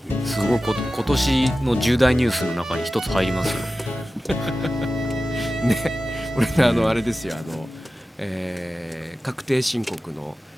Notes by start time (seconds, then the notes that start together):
0.09 A1 C#3 E3 A3 C#4 G#4
0.32 E5
0.42 C#3 E3 A3 C#4 G#4
0.64 D5
0.76 C#3 E3 A3 C#4 G#4 C#5
1.07 B1 B2 F#3 A3 D#4 F#4 A4
1.39 C#2 B2 F#3 A3 D#4 F#4
1.72 D#2 B2 F#3 A3 D#4 F#4
2.05 E2 E3 B3 G#4
2.09 D4
2.28 E5
2.39 E3 B3 D4 G#4
2.62 D5
2.73 E3 B3 D4 G#4 E5
2.97 F#5
3.06 A1 C#3 E3 A3 C#4 G#4
3.11 E5
3.45 C#3 E3 A3 C#4 G#4
3.86 C#3 E3 A3 C#4 G#4
4.28 A1 A2 C#3 E3 A3 C#4 E5
4.32 G#4